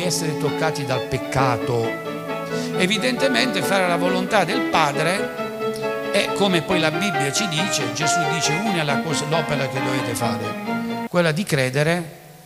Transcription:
Already playing: E4
0.00 A1 A2 C#4 A4
0.24 C#4
0.47 C#4 A4 F#5
0.70 C#5 G#5
0.92 C#4 A4 C#5 E5 A5
1.15 D4 A4 D5
1.23 F#5
1.38 A1 A2 C#4 A4 C#5 E5
1.60 A1 E3 D4 A4 C#5 D5 E5
1.82 A1 C#4 E4 A4 C#5 E5 A5
2.04 A1 D4 E4 A4 C#5 D5 E5
2.27 A1 C#4 A4 C#5 E5 A5
2.50 A1 E3 B3 A4 B4 C#5 E5
2.73 D2 D3 A3 F#4 A4 C#5 F#5
2.94 D2 A3 A4 C#5 F#5
3.16 D2 C#4 D4 A4 C#5 D5 F#5 A5
3.39 D2 F#4 A4 C#5 F#5
3.61 D2 B3 C#4 A4 B4 C#5 F#5 A5
3.83 D2 A3 C#4 A4 C#5 F#5
4.05 D2 D3 B3 G#4 B4 E5
4.28 D2 G#3 D4 G#4 B4 D5 E5
4.50 D2 B3 E4 G#4 B4 E5 G#5
4.72 D2 D4 E4 G#4 B4 D5 E5
4.94 D2 B3 C#4 G#4 B4 C#5 E5 G#5
5.16 D2 G#3 B3 G#4 B4 E5
5.38 C#2 C#3 A3 A4 E5
5.59 C#2 A3 C#4 A4 E5
5.82 C#2 A3 C#4 A4 C#5 E5 A5
6.03 C#2 E4 A4 E5
6.26 C#2 A3 A4 E5 A5
6.48 C#2 C#4 A4 E5
6.69 C2 C3 D#4 G4 D#5 G5
6.91 C2 G3 F4 G4 D#5 F5 G5
7.13 C2 C4 G4 D#5 G5
7.35 C2 D#4 F4 G4 D#5 F5 G5
7.57 C2 C4 D#4 G4 D#5 G5
7.79 C2 G3 D4 G4 D5 D#5 G5
8.00 D2 D3 F4 A#4 D5 F5
8.23 D2 A#3 G4 A#4 D5 F5 G5
8.43 D2 D4 G#4 A#4 D5 F5 G#5 A#5
8.66 D2 G4 A#4 D5 F5 G5
8.87 D2 A#3 D4 A#4 D5 F5 A#5
9.08 D2 C4 A#4 C5 D5 F5
9.31 C2 C3 A#3 A#4 C5 D#5 G#5
9.52 C2 C4 C5 D#5 G#5
9.75 C2 G#3 D4 G#4 C5 D5 D#5 G#5
9.98 C2 C4 D#4 C5 D#5 G#5
10.20 B1 B2 A#3 A#4 B4 D#5 G#5
10.43 B1 G#3 D#4 G#4 D#5 G#5
10.66 A#1 A#2 A#3 A#4 D5 F5
10.89 A#1 A#3 A#4 D5 F5

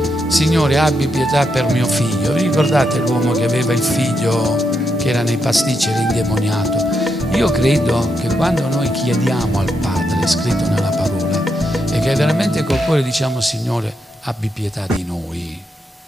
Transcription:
Already playing: E2 E3 F#3 A3 B3 D4 E4 F#4 A4
0.04 high bongo, low conga, shaker
0.19 shaker
0.31 E2 F#3 A3 B3 E4, shaker
0.47 shaker
0.59 low conga, shaker
0.73 low bongo, shaker
0.87 shaker
1.01 low bongo, shaker
1.15 A5, high bongo, shaker
1.29 shaker
1.42 E5, high bongo, shaker
1.56 shaker
1.63 E5
1.69 A2 D3 E3 G3 B3 D4 G4 D5, low conga, shaker
1.84 shaker
1.97 low bongo, shaker
2.12 low bongo, shaker
2.24 high bongo, low conga, shaker
2.39 shaker
2.51 A2 E3 G3 B3 D4, shaker
2.60 E4
2.67 shaker
2.79 D5, low conga, shaker
2.94 low bongo, shaker
3.07 B4, shaker
3.21 low bongo, shaker
3.35 D5, high bongo, shaker
3.49 shaker
3.62 high bongo, shaker
3.77 E5, shaker
3.89 A2 E3 G3 B3 D4, low conga, shaker
4.04 shaker
4.17 low bongo, shaker
4.32 D5, low bongo, shaker
4.45 high bongo, low conga, shaker
4.59 shaker
4.71 A2 E3 G3 B3 C#4, shaker
4.80 D4
4.87 shaker
5.00 low conga, shaker
5.14 low bongo, shaker
5.27 shaker
5.41 low bongo, shaker
5.55 E5, high bongo, shaker
5.69 shaker
5.82 G5, high bongo, shaker
5.97 shaker
6.09 E1 E3 F#3 A3 B3 D4 F#4 A4 E5, low conga, shaker
6.24 shaker
6.37 cross-stick, low bongo, shaker
6.52 low bongo, shaker
6.65 high bongo, low conga, shaker
6.79 shaker
6.91 F#3 A3 B3 D#4, shaker
7.00 E4
7.06 cross-stick, shaker
7.20 E1 D5, low conga, shaker
7.34 cross-stick, low bongo, shaker
7.41 E5
7.47 D5, shaker
7.62 low bongo, shaker
7.75 E2, high bongo, shaker
7.89 cross-stick, shaker
8.02 E5, high bongo, shaker
8.17 shaker
8.29 E1 F#3 A3 B3 E4, low conga, shaker
8.45 shaker
8.57 cross-stick, low bongo, shaker
8.72 low bongo, shaker
8.85 high bongo, low conga, shaker
8.99 shaker
9.12 F#3 A3 B3 D4, shaker
9.27 cross-stick, shaker
9.40 E1, low conga, shaker
9.54 low bongo, shaker
9.68 cross-stick, shaker
9.82 low bongo, shaker
9.95 E2 A5, high bongo, shaker
10.10 shaker
10.23 E5, cross-stick, high bongo, shaker
10.31 D5
10.37 E5, shaker
10.49 A1 D3 E3 G3 B3 D4 G4, low conga, shaker
10.65 shaker
10.77 cross-stick, low bongo, shaker
10.92 low bongo, shaker
11.05 D5, high bongo, low conga, shaker
11.20 shaker
11.32 E3 G3 B3 E4 D5, shaker
11.47 cross-stick, shaker
11.60 A1 E5, low conga, shaker
11.74 cross-stick, low bongo, shaker
11.88 shaker
12.02 low bongo, shaker
12.15 A2, high bongo, shaker
12.30 cross-stick, shaker
12.43 high bongo, shaker
12.57 shaker
12.70 kick, snare
14.90 E2 F#3 A3 B3 D4, kick, downlifter, shaker

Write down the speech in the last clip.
Signore, abbi pietà per mio figlio. Vi ricordate l'uomo che aveva il figlio che era nei pasticci, era indemoniato? Io credo che quando noi chiediamo al Padre, scritto nella parola, e che veramente col cuore diciamo Signore, abbi pietà di noi,